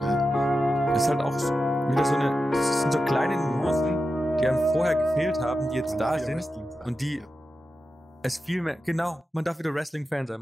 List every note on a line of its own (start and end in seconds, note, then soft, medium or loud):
0.00 3.61 C#2 soft
0.00 3.61 G#2 soft
0.00 0.34 C#4 medium
0.00 0.34 F4 medium
0.00 0.34 G#4 medium
0.00 0.31 A#4 soft
0.00 2.52 F5 medium
0.34 0.85 C#4 medium
0.34 0.85 F4 soft
0.34 0.85 G#4 medium
0.87 1.39 C#4 medium
0.87 1.39 F4 soft
0.87 1.39 A#4 medium
1.41 1.94 C#4 medium
1.41 1.94 F4 soft
1.41 1.94 B4 medium
1.96 2.49 C#4 medium
1.96 2.49 F4 medium
1.96 2.49 G#4 medium
1.96 2.48 G#5 soft
2.52 3.05 C#4 medium
2.52 3.05 F4 medium
2.52 3.05 A#4 medium
2.52 2.78 F5 soft
2.80 3.61 D#5 soft
3.07 3.62 C#4 medium
3.07 3.62 F4 medium
3.07 3.62 G#4 medium
3.63 6.79 D#2 soft
3.63 6.77 D#4 soft
3.63 6.79 F#4 soft
3.63 6.81 A#4 medium
3.63 6.81 D#5 medium